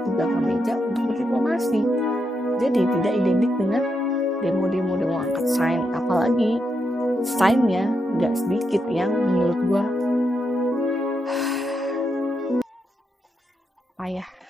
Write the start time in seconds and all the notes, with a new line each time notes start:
0.05 A#3 C#4 F#4 A#4
1.82 B3 D#4 G#4 B4
2.71 B3 D#4 F#4 B4
3.60 C#4 E4 G#4 C#5
5.38 B3 D#4 F#4 B4
7.16 A#3 C#4 F#4 A#4
8.94 B3 D#4 G#4 B4
10.72 C#4 E4 G#4 C#5
12.49 B3 D#4 F#4 B4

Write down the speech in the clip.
di belakang meja untuk berdiplomasi. Jadi tidak identik dengan demo-demo demo angkat sign. Apalagi signnya nggak sedikit yang menurut gue payah.